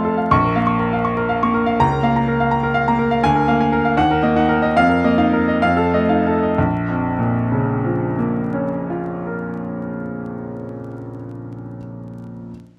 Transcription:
grand piano
Already playing: F2 A3 A4 F5 C6
0.05 A4
0.17 F5
0.31 A#1 C#6
0.44 A#4
0.56 A#3 F5
0.67 C#6
0.79 A#4
0.93 F5
1.05 C#6
1.17 A#4
1.29 F5
1.43 A#3 C#6
1.54 A#4
1.66 F5
1.80 C#2 A#5
1.92 A#4
2.03 A#3 F5
2.16 A#5
2.28 A#4
2.40 F5
2.51 A#5
2.63 A#4
2.74 F5
2.88 A#3 A#5
2.99 A#4
3.11 F5
3.23 D2 G#5
3.35 A#4
3.48 A#3 F5
3.60 G#5
3.72 A#4
3.85 F5
3.97 D#2 F#5
4.11 A#4
4.23 A#3 D#5
4.36 D#4 F#5
4.49 A#4
4.62 D#5
4.76 F2 F5
4.89 A#4
5.04 A#3 D#5
5.18 D#4 F5
5.33 A#4
5.48 D#5
5.62 F2 F5
5.77 A4
5.94 A3 D#5
6.09 D#4 F5
6.27 A4
6.43 D#5
6.58 A#1
6.88 F2
7.19 A#2
7.52 C#3
7.84 F3
8.18 A#3
8.54 C#4
8.90 F4
9.27 A#4

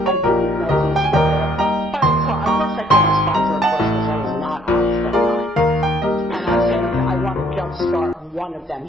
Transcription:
grand piano
0.06 C#5
0.24 A#1 A#2 D#4 G4 A#4
0.68 D1 D2 G4 A#4 D#5
0.96 G5
1.04 G#5
1.13 D#1 D#2 A#4 D#5 G5
1.58 G3 A#3 D#4 D#5 G5 A#5
2.02 D#1 D#2 C6
2.46 G3 A#3 D#4 G5 A#5 C#6
2.90 G#1 G#2 G5 G#5 C6
3.34 G3 C4 D#4 A#5
3.62 D#5 F#5 A5
3.79 A1 A2
4.24 F#3 C4 D#4
4.68 A#1 A#2
5.13 G#3 A#3 F4 G#4 A#4 D5
5.56 D#2 D#3 A#4 F5
5.83 G5
6.02 G3 A#3 D#4 G4 A#4 D#5
6.47 A#1 A#2 F4 A#4 D5
6.92 C2 C3
7.35 D2 D3
7.79 F2 F3

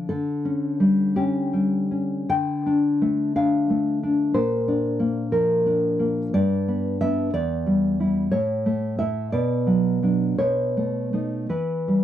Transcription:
nylon-string guitar
0.09 D3 A4
0.45 C#4
0.80 G3
1.16 C#4 G4
1.53 G3
1.91 C#4
2.29 D3 G5
2.66 D4
3.02 A3
3.36 D4 F5
3.70 A3
4.03 D4
4.34 A#2 C5
4.68 D4
5.00 A#3
5.32 F3 A#4
5.66 D4
5.99 A#3
6.34 G2 D5
6.68 B3
7.01 B3 D4 E5
7.34 E2 D5
7.66 G3
8.00 G3 E4
8.31 A2 C#5
8.66 A3
8.99 A3 E4 E5
9.32 B2 D5
9.67 F#3
10.03 F#3 D4
10.38 B2 C#5
10.77 A3
11.13 A3 D#4
11.49 E3 B4
11.88 G3

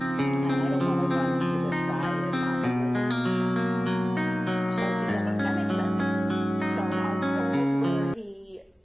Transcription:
clean electric guitar
Already playing: C#3 F3 C4 D#4
0.19 C#3
0.50 C4
0.81 F3
1.11 C4
1.41 F3
1.72 D#4
2.03 F3
2.33 C4
2.64 B2
2.95 G#3
3.10 A#3
3.25 F#3
3.56 A#3
3.86 F#3
4.17 D#4
4.47 F#3
4.78 A#3
5.08 G#2
5.39 C#4
5.70 F#3
6.00 C#4
6.30 F#3
6.62 D#4
6.92 F#3
7.22 C#4
7.53 C#3
7.84 F3

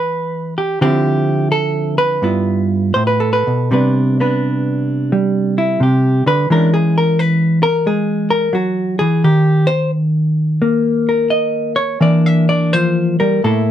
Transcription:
hollow-body jazz guitar
Already playing: E3 G3 D4 E4 B4
0.58 G4
0.81 D3 F3 C4 E4 G4
1.52 A4
1.98 B4
2.22 G2 B3 E4 F4
2.94 A2 C5
3.07 B4
3.20 A4
3.33 B4
3.47 B2
3.71 C3 G3 B3 D4 B4
4.20 B3 D4 B4
5.12 G3
5.58 E4
5.80 C3 G4
6.26 D3 B4
6.50 E3 G#3 C#4 D4 A#4
6.74 G#4
6.98 A#4
7.19 B4
7.63 A#4
7.86 G#3 G#4
8.30 A#4
8.53 F#3 F#4
8.99 E3 G#4
9.24 D#3 G4
9.67 C5
10.62 A#3
11.09 A#4
11.30 D#5
11.76 C#5
12.01 E3 A#3 D4 D5
12.26 E5
12.49 D4 D5
12.73 F3 C5
13.20 G3 A#4
13.44 A2 A3 A#3 E4 A4

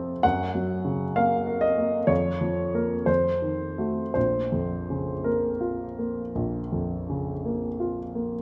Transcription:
grand piano
Already playing: F2 C3 F3 C4 A4
0.23 F#2 F#5
0.55 F#3
0.85 C#3
1.16 A#3 F5
1.47 A#4
1.61 D#5
1.78 A#3
2.07 F2 C#5
2.41 F3
2.74 A#3 A#4
3.06 F2 C5
3.42 D#3
3.78 A3 F#4
4.14 A#1 C5
4.52 F2
4.90 C#3
5.24 A#3 A#4
5.61 F4
5.98 A#3
6.35 A#1
6.72 F2
7.10 C#3
7.45 A#3
7.80 F4
8.15 A#3

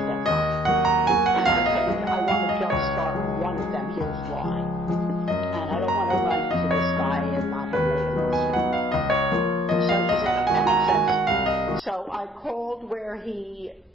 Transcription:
grand piano
Already playing: C#3 G#3 G#4 C#5
0.26 D#2 D#5
0.65 F#3 A#3 F#4 F#5
0.85 A#5
1.07 F#3 A#3 F#4 G#5
1.26 F#5
1.45 B1 F5
1.66 D#5
1.87 F#3 G#3 G#4
2.07 F#5
2.28 F#3 G#3 G#4 F5
2.49 D#5
2.70 C#2 C#5
3.15 F#3 G#3 G#4
3.57 F#3 G#3 G#4
4.01 C#2
4.44 F3 G#3 G#4
4.88 F3 G#3 G#4
5.28 F#2 D#5
5.71 F#3 A#3 F#4
5.88 A#5
6.10 F#3 A#3 F#4 F#5
6.31 F5
6.51 F2 D#5
6.71 C#5
6.95 G#3 C#4
7.36 G#3 C#4
7.73 D#2 B4
8.16 F#3 B3 D#4
8.33 G#5
8.53 F#3 B3 D#4 F#5
8.73 F5
8.92 C#2 D#5
9.10 C#5
9.31 F3 A#3 F4
9.69 F3 A#3 F4 D#5
9.89 F5
10.09 B1 D#5
10.26 F#5
10.47 D#3 G#3 F#4 G#5
10.67 A#5
10.88 D#3 G#3 F#4 G#5
11.08 F#5
11.27 C2 F5
11.46 D#5
11.67 D#3 G#3 F#4

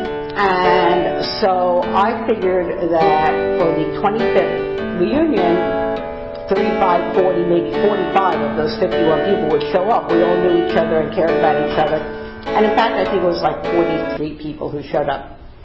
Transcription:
steel-string acoustic guitar
0.05 D3
0.63 D3 A3 D4 F#4
1.23 B2
1.82 A2
2.42 G2
3.00 G3 B3 D4 G4
3.60 D3
4.19 G3 B3 D4 G4
4.57 D4 G4
4.78 A2
5.37 E3 A3 C#4 E4
5.96 E2
6.55 E3 A3 C#4 E4
6.93 C#4 E4
7.14 D3
7.73 D3 A3 D4 F#4
8.12 D4 F#4
8.32 A2
8.91 D3 A3 D4 F#4
9.29 D4 F#4
9.50 D3
10.09 D3 A3 D4 F#4
10.48 D4 F#4
10.69 A2
11.27 D3 A3 D4 F#4
11.66 D4 F#4
11.87 A2
12.46 E3 A3 C#4 E4
13.05 E2
13.64 E3 A3 C#4 E4
14.03 C#4 E4

